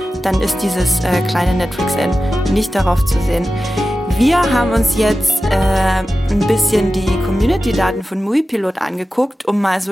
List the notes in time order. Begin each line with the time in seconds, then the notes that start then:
Already playing: F#3 B3 D#4 F#4
0.01 D#5
0.14 F#1, shaker
0.28 F4
0.33 C#5, kick, shaker
0.45 F#3 B3 D#4 F#4 B4, shaker
0.79 A#1 F#3 B3 D#4 F#4 D#5, shaker
1.01 shaker
1.12 G#1 F#3 B3 D#4 F#4, snare, shaker
1.46 F#1 F#3 A#3 C#4 F#4, kick, crash
1.78 F#1 F#2 C#3 F#3 A#3 C#4 F#4 G#4 C#5, shaker
2.12 F#1, kick, shaker
2.32 F#3 A#3 C#4 F#4 D#5, shaker
2.46 snare, shaker
2.78 F#1 C#5, shaker
2.97 kick, shaker
3.11 F#3 A#3 C#4 F#4 A#4, kick, shaker
3.44 G#1 F#3 A#3 C#4 F#4, shaker
3.64 C#5, shaker
3.77 F#3 A#3 C#4 F#4 G#4 A#4, snare, shaker
4.10 F#1 F#3 C#4 F4 G#4, kick, shaker
4.31 shaker
4.43 F#2 D#3 F#3 C#4 F4 G#4 C#5, shaker
4.76 F#1, kick, shaker
4.96 F#3 C#4 F4 G#4 C#5, shaker
5.09 snare, shaker
5.30 F5
5.43 F#1 A#4, shaker
5.62 D#5, kick
5.75 F#3 C#4 F4 G#4 C#5, shaker
6.08 F1 F#3 C#4 F4 G#4 F5, shaker
6.29 shaker
6.41 G#1 F#3 C#4 F4 G#4, snare, shaker
6.69 G#4
6.75 F1 F#3 C#4 F#4 G#4, shaker
7.07 F#1 F#2 D#3 F#3 A#3 F4 D#5, kick, shaker
7.40 F#1, kick, shaker
7.61 F#3 A#3 F4 F5
7.73 A#4, snare, shaker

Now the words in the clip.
dann ist dieses äh, kleine Netflix-N nicht darauf zu sehen. Wir haben uns jetzt äh, ein bisschen die Community-Daten von Muipilot angeguckt, um mal so